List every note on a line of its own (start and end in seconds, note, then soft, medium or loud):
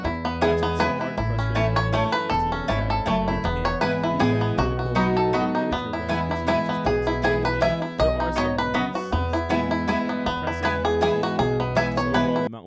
0.04 0.87 E2 loud
0.04 0.77 E2 medium
0.04 0.59 E4 medium
0.25 0.61 B3 medium
0.41 0.77 E3 medium
0.41 0.78 G#3 medium
0.41 0.51 B3 loud
0.41 0.79 B3 medium
0.41 0.52 E4 medium
0.41 0.79 E4 loud
0.41 0.80 G#4 medium
0.41 0.52 B4 loud
0.41 0.52 G#5 loud
0.63 1.14 B3 medium
0.79 1.15 E3 loud
0.79 1.16 G#3 loud
0.79 0.89 B3 medium
0.79 1.16 B3 loud
0.79 0.90 E4 medium
0.79 1.17 E4 loud
0.79 1.00 B4 loud
0.79 0.90 B4 loud
0.79 0.90 G#5 medium
1.01 1.17 E4 medium
1.17 2.00 A1 medium
1.17 1.90 A2 medium
1.17 1.56 E4 medium
1.39 1.76 C#4 medium
1.55 1.91 E3 medium
1.55 1.65 A3 medium
1.55 1.92 A3 medium
1.55 1.92 C#4 medium
1.55 1.65 E4 medium
1.55 2.69 E4 medium
1.55 1.92 E4 medium
1.55 1.65 C#5 loud
1.55 1.65 A5 loud
1.76 2.11 C#5 loud
1.93 2.29 E3 medium
1.93 2.03 A3 medium
1.93 2.30 A3 loud
1.93 2.48 A3 medium
1.93 2.30 C#4 loud
1.93 2.03 E4 medium
1.93 2.30 E4 loud
1.93 2.03 C#5 loud
1.93 2.03 A5 medium
2.13 2.31 B4 loud
2.30 2.59 E1 medium
2.30 2.68 E2 medium
2.30 2.66 A4 medium
2.52 3.04 C#4 medium
2.68 3.01 G#1 medium
2.68 3.05 G#2 medium
2.68 2.78 A3 medium
2.68 2.78 E4 medium
2.68 3.23 E4 medium
2.68 2.78 C#5 medium
2.68 2.79 A5 loud
2.90 3.42 A4 medium
3.06 3.39 F#1 medium
3.06 3.42 F#2 loud
3.06 3.16 A3 medium
3.06 3.45 A3 medium
3.06 3.16 E4 medium
3.06 3.16 C#5 medium
3.06 3.17 A5 loud
3.28 3.45 E4 medium
3.44 3.72 E1 medium
3.44 4.16 E2 medium
3.44 4.41 B3 medium
3.65 3.81 C#5 loud
3.81 4.14 G#1 medium
3.81 4.18 E3 medium
3.81 4.18 G#3 medium
3.81 3.92 B3 medium
3.81 4.19 B3 medium
3.81 3.92 E4 medium
3.81 4.19 E4 loud
3.81 4.17 B4 loud
3.81 3.92 B4 loud
3.81 3.92 G#5 loud
4.03 4.55 E4 medium
4.19 4.52 A1 loud
4.19 4.56 E3 loud
4.19 4.56 G#3 loud
4.19 4.30 B3 medium
4.19 4.57 B3 loud
4.19 4.30 E4 medium
4.19 4.57 E4 loud
4.19 4.55 G#4 loud
4.19 4.30 B4 loud
4.19 4.30 G#5 medium
4.41 5.20 B3 medium
4.57 5.41 B1 loud
4.57 5.30 B2 medium
4.57 4.78 F#4 loud
4.79 5.30 F#4 medium
4.95 5.31 F#3 medium
4.95 5.05 B3 medium
4.95 5.32 B3 medium
4.95 5.50 D#4 medium
4.95 5.32 D#4 medium
4.95 5.05 F#4 loud
4.95 5.33 F#4 loud
4.95 5.06 D#5 loud
4.95 5.06 B5 loud
5.17 5.68 A4 medium
5.33 5.70 F#3 medium
5.33 5.43 B3 medium
5.33 5.70 B3 loud
5.33 5.70 D#4 loud
5.33 5.43 F#4 medium
5.33 5.72 F#4 medium
5.33 5.71 F#4 loud
5.33 5.43 D#5 medium
5.33 5.43 B5 medium
5.55 5.72 D#4 medium
5.71 6.54 E2 medium
5.71 6.44 E2 medium
5.71 6.68 B3 medium
5.93 6.10 E4 medium
6.09 6.29 E3 medium
6.09 6.29 G#3 medium
6.09 6.19 B3 medium
6.09 6.30 B3 medium
6.09 6.19 E4 loud
6.09 6.30 E4 medium
6.09 6.28 E4 medium
6.09 6.19 B4 loud
6.09 6.19 G#5 loud
6.29 6.47 B3 soft
6.29 6.46 E4 medium
6.29 6.47 E4 medium
6.46 6.83 E3 medium
6.46 6.83 G#3 loud
6.46 6.57 B3 medium
6.46 6.84 B3 loud
6.46 6.57 E4 medium
6.46 6.86 E4 medium
6.46 6.84 E4 loud
6.46 6.57 B4 loud
6.46 6.57 G#5 loud
6.69 8.09 B3 medium
6.84 7.68 B1 medium
6.84 7.57 B2 medium
6.84 7.21 G#4 medium
7.07 7.58 E4 medium
7.22 7.42 E3 medium
7.22 7.42 G#3 medium
7.22 7.33 B3 medium
7.22 7.43 B3 medium
7.22 7.33 E4 medium
7.22 7.41 E4 loud
7.22 7.43 G#4 medium
7.22 7.33 B4 medium
7.22 7.33 G#5 loud
7.42 7.60 B3 soft
7.42 7.60 E4 medium
7.42 7.61 B4 loud
7.60 7.80 E3 medium
7.60 7.80 G#3 loud
7.60 7.70 B3 medium
7.60 7.81 B3 loud
7.60 7.71 E4 medium
7.60 7.80 E4 loud
7.60 7.71 B4 loud
7.60 7.81 E5 loud
7.60 7.71 G#5 medium
7.81 7.99 B3 soft
7.81 7.98 E4 medium
7.81 7.99 E4 medium
7.98 8.82 B1 medium
7.98 8.71 B2 medium
7.98 8.37 D#5 loud
8.20 8.71 D#4 medium
8.36 8.72 G#2 medium
8.36 8.46 B3 medium
8.36 8.46 F#4 medium
8.36 8.56 C#5 medium
8.36 8.46 D#5 loud
8.36 8.46 B5 loud
8.58 8.95 B4 medium
8.74 9.10 F#2 loud
8.74 8.84 B3 medium
8.74 9.12 B3 medium
8.74 8.84 F#4 medium
8.74 8.84 D#5 loud
8.74 8.84 B5 medium
8.95 9.12 F#4 medium
9.12 9.95 E2 loud
9.12 9.85 E2 medium
9.12 9.66 B3 medium
9.33 9.49 E4 medium
9.49 9.86 E3 medium
9.49 9.86 G#3 medium
9.49 9.60 B3 loud
9.49 9.87 B3 loud
9.49 9.60 E4 loud
9.49 9.70 E4 medium
9.49 9.87 E4 loud
9.49 9.60 B4 loud
9.49 9.60 G#5 loud
9.71 9.87 E4 medium
9.88 10.24 E3 loud
9.88 10.24 G#3 loud
9.88 9.97 B3 medium
9.88 10.25 B3 loud
9.88 9.98 E4 medium
9.88 10.26 E4 medium
9.88 10.25 E4 loud
9.88 9.98 B4 medium
9.88 9.98 G#5 loud
10.09 10.25 B3 medium
10.26 11.09 E2 loud
10.26 10.98 E2 medium
10.26 11.59 B3 medium
10.47 11.26 E4 medium
10.63 10.99 E3 medium
10.63 11.00 G#3 medium
10.63 10.73 B3 medium
10.63 11.00 B3 medium
10.63 10.73 E4 medium
10.63 11.00 E4 medium
10.63 10.73 B4 loud
10.63 10.84 B4 medium
10.63 10.73 G#5 medium
10.85 11.01 G#4 medium
11.01 11.37 E3 loud
11.01 11.38 G#3 loud
11.01 11.11 B3 medium
11.01 11.38 B3 loud
11.01 11.11 E4 medium
11.01 11.38 E4 loud
11.01 11.23 G#4 medium
11.01 11.11 B4 medium
11.01 11.11 G#5 medium
11.23 11.39 F#4 medium
11.39 12.22 B1 medium
11.39 12.11 B2 medium
11.39 11.58 G#4 loud
11.60 12.48 B3 medium
11.75 11.96 E3 medium
11.75 11.96 G#3 medium
11.75 11.86 B3 loud
11.75 11.97 B3 medium
11.75 11.87 E4 medium
11.75 11.96 E4 medium
11.75 11.87 B4 loud
11.75 11.97 E5 loud
11.75 11.87 G#5 loud
11.97 12.15 B3 soft
11.97 12.14 E4 medium
11.97 12.15 C#5 loud
12.14 12.48 E3 loud
12.14 12.48 G#3 medium
12.14 12.24 B3 medium
12.14 12.48 B3 loud
12.14 12.24 E4 medium
12.14 12.48 E4 loud
12.14 12.48 B4 loud
12.14 12.24 B4 medium
12.14 12.25 G#5 medium
12.36 12.48 E4 medium